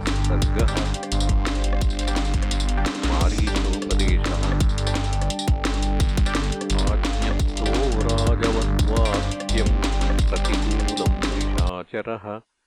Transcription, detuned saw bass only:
0.00 0.40 G1 medium
0.42 0.93 G1 medium
1.12 2.50 G1 loud
2.51 2.85 G1 loud
3.03 3.20 A#1 loud
3.21 3.72 G1 medium
3.91 5.29 G1 loud
5.48 5.99 G1 loud
6.00 6.51 G1 medium
6.70 8.08 G1 loud
8.09 8.78 G1 loud
8.79 9.30 G1 medium
9.49 10.87 G1 loud
11.06 11.57 G1 loud
11.58 11.69 G1 medium

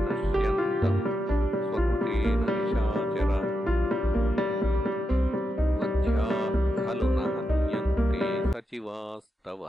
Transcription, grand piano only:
0.00 0.10 G3 loud
0.00 0.82 A#3 medium
0.00 1.08 D4 medium
0.00 0.58 F4 medium
0.10 0.24 G3 medium
0.34 0.57 G4 loud
0.58 0.81 F4 medium
0.82 1.05 A#3 medium
1.05 1.28 G3 medium
1.29 1.52 D4 medium
1.53 1.67 G3 medium
1.77 2.00 F4 medium
2.01 2.15 G3 medium
2.24 2.47 A#3 medium
2.48 2.71 G3 loud
2.72 2.94 G3 medium
2.95 3.19 G3 medium
3.19 3.42 D4 medium
3.43 3.57 G3 medium
3.66 3.90 F4 medium
3.91 4.05 G3 medium
4.14 4.37 A#3 medium
4.38 4.60 G3 loud
4.62 4.84 G3 medium
4.85 5.09 G3 medium
5.09 5.33 C4 medium
5.33 5.48 G3 medium
5.58 5.81 D#4 medium
5.82 5.96 G3 medium
6.06 6.29 A#3 medium
6.30 6.52 G3 loud
6.54 6.76 G3 medium
6.77 7.00 G3 medium
7.02 7.24 C4 medium
7.25 7.39 G3 medium
7.49 7.72 D#4 medium
7.73 7.86 G3 medium
7.97 8.19 A#3 medium
8.21 8.43 G3 loud
8.45 8.53 G3 medium

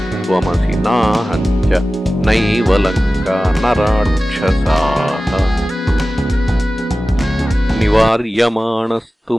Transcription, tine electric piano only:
0.00 0.11 F#3 medium
0.00 0.12 B3 medium
0.00 0.12 D#4 medium
0.00 2.98 F#4 medium
0.00 0.13 G#4 medium
0.11 0.50 F#3 medium
0.11 0.51 B3 medium
0.11 0.51 D#4 medium
0.11 0.51 G#4 medium
0.72 1.11 F#3 loud
0.72 1.11 B3 loud
0.72 1.11 D#4 medium
0.72 1.12 G#4 loud
1.33 1.72 F#3 medium
1.33 1.72 B3 medium
1.33 1.72 D#4 medium
1.33 1.72 G#4 loud
1.93 2.32 F#3 medium
1.93 2.33 B3 medium
1.93 2.33 D#4 medium
1.93 2.33 G#4 medium
2.54 2.93 F#3 medium
2.54 2.93 B3 medium
2.54 2.93 D#4 medium
2.54 2.94 G#4 medium
3.15 3.54 F3 medium
3.15 3.54 B3 medium
3.15 3.54 C#4 medium
3.15 3.54 G#4 medium
3.75 4.14 F3 medium
3.75 4.15 B3 medium
3.75 4.15 C#4 medium
3.75 4.15 B4 medium
4.36 4.75 F3 medium
4.36 4.75 B3 medium
4.36 4.75 C#4 medium
4.36 4.75 G#4 medium
4.97 5.36 F3 medium
4.97 5.36 B3 medium
4.97 5.36 C#4 medium
4.97 5.36 G#4 medium
5.57 5.96 F3 medium
5.57 5.96 B3 medium
5.57 5.96 C#4 medium
5.57 5.97 G#4 medium
6.17 6.56 F3 medium
6.17 6.57 B3 medium
6.17 6.57 C#4 medium
6.17 6.57 G#4 medium
6.78 7.17 F3 medium
6.78 7.17 B3 medium
6.78 7.18 C#4 medium
6.78 7.18 G#4 medium
7.39 7.78 F3 medium
7.39 7.78 B3 medium
7.39 7.78 C#4 medium
7.39 7.79 G#4 medium
8.00 8.09 F#3 medium
8.00 8.09 B3 medium
8.00 8.09 D#4 medium
8.00 8.09 G#4 medium

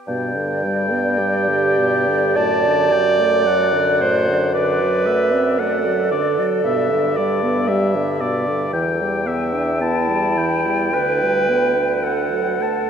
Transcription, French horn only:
0.08 0.38 B2 medium
0.36 0.65 D3 medium
0.63 0.93 G3 medium
0.91 1.21 B3 medium
1.19 1.50 G3 medium
1.48 1.79 D3 medium
1.78 2.09 B2 medium
2.08 2.35 D3 medium
2.36 2.66 A2 medium
2.65 2.93 D3 medium
2.92 3.21 F#3 medium
3.19 3.48 A3 medium
3.47 3.76 F#3 medium
3.74 4.03 D3 medium
4.01 4.29 A2 medium
4.28 4.54 D3 medium
4.54 4.82 D3 medium
4.80 5.08 F#3 medium
5.06 5.34 A3 medium
5.32 5.61 C4 medium
5.59 5.87 A3 medium
5.85 6.13 F#3 medium
6.12 6.40 D3 medium
6.39 6.64 F#3 medium
6.64 6.93 B2 medium
6.92 7.19 D3 medium
7.17 7.45 G3 medium
7.43 7.70 B3 medium
7.69 7.97 G3 medium
7.95 8.23 D3 medium
8.21 8.49 B2 medium
8.48 8.73 D3 medium
8.73 9.02 E3 medium
9.00 9.28 G3 medium
9.26 9.55 B3 medium
9.54 9.82 D4 medium
9.80 10.10 B3 medium
10.08 10.39 G3 medium
10.37 10.67 E3 medium
10.66 10.93 G3 medium
10.94 11.23 D3 medium
11.21 11.50 G3 medium
11.48 11.77 B3 medium
11.75 12.02 D4 soft
12.03 12.33 D3 medium
12.31 12.61 F#3 soft
12.60 12.89 A3 medium

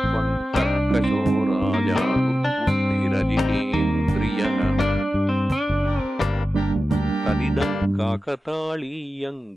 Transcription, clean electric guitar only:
0.54 0.76 C3 medium
0.54 0.77 G3 medium
0.54 0.77 C4 medium
0.54 0.78 D#4 medium
1.96 2.18 C3 medium
1.96 2.18 G3 medium
1.96 2.19 C4 medium
1.96 2.19 D#4 medium
3.37 3.59 C3 medium
3.37 3.60 G3 medium
3.37 3.60 C4 medium
3.37 3.60 D#4 medium
4.79 5.01 G2 medium
4.79 5.01 G3 medium
4.79 5.02 A#3 medium
4.79 5.02 D4 medium
6.19 6.42 G2 medium
6.19 6.42 G3 medium
6.19 6.43 A#3 medium
6.19 6.43 D4 medium
7.61 7.83 G2 medium
7.61 7.84 G3 medium
7.61 7.84 A#3 loud
7.61 7.84 D4 medium

